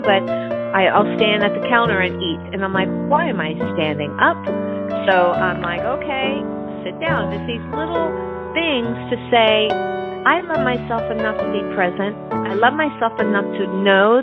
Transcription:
X:1
M:4/4
L:1/16
Q:1/4=68
K:D
V:1 name="Felt piano"
=c e d3 e d c _B4 z4 | B4 d2 e f e2 d6 | c3 A B6- B d f4 | e2 d c d4 A4 B4 |]
V:2 name="Felt piano" clef=bass
_B,,4 [=F,_B,D]4 =F,,4 [F,B,D]4 | G,,4 [G,A,D]4 D,,4 [G,A,D]4 | E,,4 [G,F]4 B,,4 [G,F]4 | D,,4 [F,A,D]4 A,,4 [F,A,D]4 |]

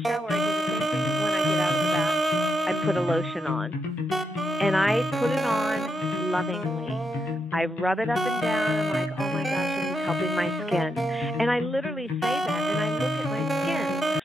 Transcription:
X:1
M:4/4
L:1/16
Q:1/4=118
K:Ebdor
V:1 name="Tenor saxophone"
B,2 E4 E8- E2- | E12 z4 | G2 E4 E2 D2 D4 E2- | E3 A, B,2 B,4 z6 |
G2 E4 E2 D2 D4 E2- | E3 A, B,2 B,4 z6 | G2 E4 E2 D2 D4 E2 |]
V:2 name="Clean electric guitar" clef=bass
z2 F,2 z G, z C, D,2 z E,2 D, F, E, | z2 F,2 z G, E, C, D,2 z E,2 D, F, E, | G,2 F,2 E,2 C,2 D, E,2 F,2 G,2 E, | G,2 F,2 E,2 C,2 D, E,2 F,2 G,2 E, |
G,2 F,2 E,2 C,2 D, E,2 F,2 G,2 E, | G,2 F,2 E,2 C,2 D, E,2 F,2 G,2 E, | G,2 F,2 E,2 C,2 D, E,2 F,2 G,2 E, |]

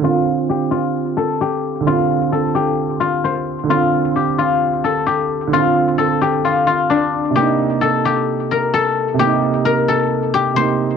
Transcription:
X:1
M:4/4
L:1/8
Q:1/4=131
K:Dphr
V:1 name="Guzheng"
F2 G F2 A G2 | F2 A G2 F c2 | F2 G F2 A G2 | F2 A G F F D2 |
G2 A G2 B A2 | G2 B A2 G c2 |]
V:2 name="Grand piano"
[D,CF]8 | [D,CF]8 | [D,CF]8 | [D,CF]8 |
[C,B,E]8 | [C,B,E]6 [C,B,E]2 |]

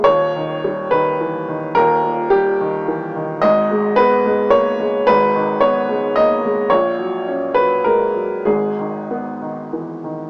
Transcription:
X:1
M:3/4
L:1/8
Q:1/4=108
K:G#m
V:1 name="Upright piano"
c3 B3 | A2 =G4 | d2 B2 c2 | B2 c2 d2 |
c3 B A2 | G4- G z |]
V:2 name="Upright piano" clef=bass
[D,,,D,,] D, =G, D, E, D, | [D,,,D,,] A,, =G, D, E, D, | [G,,,G,,] G, B, G, A, G, | [G,,,G,,] D, B, G, A, G, |
[A,,,A,,] F, C F, G, F, | [G,,,G,,] D, B, D, E, D, |]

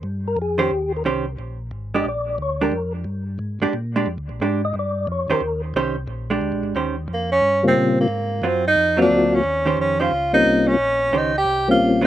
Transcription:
X:1
M:4/4
L:1/8
Q:"Swing" 1/4=179
K:Eb
V:1 name="Tonewheel organ"
z B A G2 B z2 | z3 e d2 _d B- | B z6 z | z3 e d2 _d B- |
B z6 z | z4 z [_D,G,B,CF]3 | z4 z [_G,B,CF_G]3 | z4 z [G,B,C_DF]3 |
z4 z [G,B,C_DF]3 |]
V:2 name="Hollow-body jazz guitar"
z3 [E,_DGc] z2 [E,DGc] z | z3 [A,DG] z3 [A,DG] | z4 z [A,DG] z [A,DG] | z2 [A,DG] z4 [E,_DGc] |
z2 [E,_DGc] z2 [A,=DG]3 | [E,_DGc] z6 z | z2 [_G,CF] z2 [G,CF]3 | z [E,_DGc]2 [E,DGc] z4 |
z2 [E,_DGc] z4 [_G,CF] |]
V:3 name="Tenor saxophone"
z8 | z8 | z8 | z8 |
z8 | z2 B, _D2 C2 B,- | B,2 C E2 D2 _D- | _D2 D F2 E2 D- |
_D2 E G2 F2 z |]
V:4 name="Tonewheel organ" clef=bass
G,,2 F,,2 E,,2 C,,2 | B,,,2 A,,,2 B,,,2 D,,2 | F,,2 G,,2 A,, A,, B,,2 | (3F,, D,, B,,, A,,2 G,,2 F,, F,, |
E,,2 C,,2 B,,,2 (3D,, B,,, A,,, | E,,2 F,,2 G,,2 B,,2 | A,,2 _G,,2 F,,2 D,,2 | E,,2 F,,2 _D,,2 C,,2 |
B,,,2 _D,,2 C,,2 B,,,2 |]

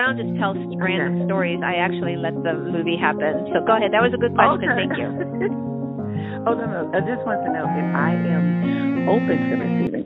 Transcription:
X:1
M:6/8
L:1/16
Q:3/8=61
K:Bbm
V:1 name="Upright piano"
z12 | z8 e f a2 | z12 | z8 f g a2 |
z12 |]
V:2 name="Upright piano"
B,, F, D F F, F F, d D F F, F | D, A, D F A, F A, d D F A, F | G,, D, B, D D, D D, d B, D D, D | A,, E, C E E, E E, c C E E, E |
B,,2 F,2 B,,2 F,2 B,,2 F,2 |]
V:3 name="Cello"
z12 | z12 | z12 | z8 z2 F,2- |
F,4 D2 C4 B,2 |]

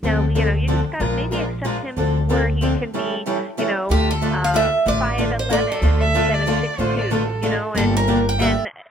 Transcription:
X:1
M:3/4
L:1/16
Q:"Swing" 1/4=187
K:Dm
V:1 name="Violin"
z12 | z12 | z12 | z12 |
z12 | z12 | z2 e4 d6 | c2 d2 A6- A z |
z12 |]
V:2 name="Steel-string acoustic guitar"
z12 | z12 | z12 | z12 |
G2 A4 f2 e4 | d4 z2 c2 d2 A2- | A6 z6 | z12 |
A2 B4 g2 e4 |]
V:3 name="Steel-string acoustic guitar"
[D,F,CDA]2 z2 [D,F,CDA]2 z2 [D,F,CDA]2 z2 | [F,_A,DFB]2 z2 [F,A,DFB]2 z2 [F,A,DFB]2 z2 | [D,F,CDA]2 z2 [D,F,CDA]2 z2 [D,F,CDA]2 z2 | [E,G,^CEA]2 z2 [E,G,CEA]2 z2 [E,G,CEA]2 z2 |
[D,A,DFA]2 z2 [D,A,DFA]2 z2 [D,A,DFA]2 z2 | [D,A,DFA]2 z2 [D,A,DFA]2 z2 [D,A,DFA]2 z2 | [D,A,DFA]2 z2 [D,A,DFA]2 z2 [D,A,DFA]2 z2 | [D,A,DFA]2 z2 [D,A,DFA]2 z2 [D,A,DFA]2 z2 |
[D,G,B,DG]2 z2 [D,G,B,DG]2 z2 [D,G,B,DG]2 z2 |]
V:4 name="Steel-string acoustic guitar"
[D,F,CDA]2 z2 [D,F,CDA]2 z2 [D,F,CDA]2 z2 | [F,_A,DFB]2 z2 [F,A,DFB]2 z2 [F,A,DFB]2 z2 | [D,F,CDA]2 z2 [D,F,CDA]2 z2 [D,F,CDA]2 z2 | [E,G,^CEA]2 z2 [E,G,CEA]2 z2 [E,G,CEA]2 z2 |
[D,A,DFA]2 z2 [D,A,DFA]2 z2 [D,A,DFA]2 z2 | [D,A,DFA]2 z2 [D,A,DFA]2 z2 [D,A,DFA]2 z2 | [D,A,DFA]2 z2 [D,A,DFA]2 z2 [D,A,DFA]2 z2 | [D,A,DFA]2 z2 [D,A,DFA]2 z2 [D,A,DFA]2 z2 |
[D,G,B,DG]2 z2 [D,G,B,DG]2 z2 [D,G,B,DG]2 z2 |]
V:5 name="Upright bass" clef=bass
D,,12 | B,,,12 | D,,12 | z12 |
D,,12 | A,,,12 | D,,12 | A,,,12 |
G,,,12 |]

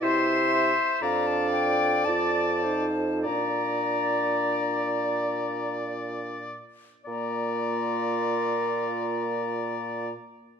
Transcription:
X:1
M:3/4
L:1/16
Q:1/4=50
K:Bb
V:1 name="Flute"
c'4 b a g2 a4 | b8 z4 | b12 |]
V:2 name="Clarinet"
=e4 f4 d2 c2 | d8- d2 z2 | F12 |]
V:3 name="Oboe"
c2 c2 d6 z2 | d8- d2 z2 | d12 |]
V:4 name="French horn"
=E2 z2 D4 F2 _E2 | D8- D2 z2 | B,12 |]
V:5 name="Bassoon" clef=bass
C,2 z2 F,,4 F,,4 | B,,8- B,,2 z2 | B,,12 |]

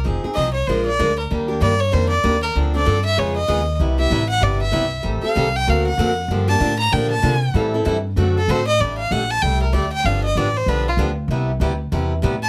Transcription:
X:1
M:4/4
L:1/8
Q:"Swing" 1/4=192
K:Gm
V:1 name="Violin"
z2 e ^c =c d2 B | z2 d ^c =c d2 B | z d2 =e ^c ^d3 | z =e2 ^f d e3 |
z f2 g ^e ^f3 | z a2 b g a3 | z4 z A c e | d f ^f a g B d g |
f e d c =B F z2 | z6 z a |]
V:2 name="Steel-string acoustic guitar"
[F,CE_A] [CEA] [F,CEA] z [F,_A,DFB] z [F,A,DFB] z | [E,G,B,DG] [B,DG] [E,G,B,DG] z [E,G,B,DG] z [E,G,B,DG] z | [D,F,CDA] [CDA] [D,F,CDA] z [^C,^G,=B,^E^G] z [C,G,B,EG] z | [C,G,=B,=EG] [B,EG] [C,G,B,EG] z [C,G,B,EG] z [C,G,B,EG] z |
[E,G,CGA] [CGA] [E,G,CGA] z [D,^A,C^F^A] z [D,A,CFA] z | [D,F,B,DG] [B,DG] [D,F,B,DG] z [D,F,B,DG] z [D,F,B,DG] z | [=E,G,C=EA] [CEA] [E,G,CEA] z [D,A,C^FA] z [D,A,CFA] z | [G,A,DG] z [G,A,DG] z [G,A,DG] z [G,A,DG] z |
[D,F,=B,DG] z [D,F,B,DG] z [D,F,B,DG] z [D,F,B,DG] z | [C,G,=B,=EG] z [C,G,B,EG] z [C,G,B,EG] z [C,G,B,EG] z |]
V:3 name="Upright bass" clef=bass
F,,, z C,,2 B,,,2 D,,2 | E,,2 G,,2 F,,2 E,,2 | D,,2 G,,2 ^E,,2 ^D,,2 | C,,2 A,,,2 G,,,2 C,,2 |
A,,, z C,,2 D,,2 ^E,,2 | G,,2 A,,2 B,,2 C,2 | A,,2 G,,2 ^F,,2 A,,2 | A,,,2 B,,,2 C,,2 D,,2 |
G,,,2 A,,,2 =B,,,2 D,,2 | C,,2 D,,2 =E,,2 A,,2 |]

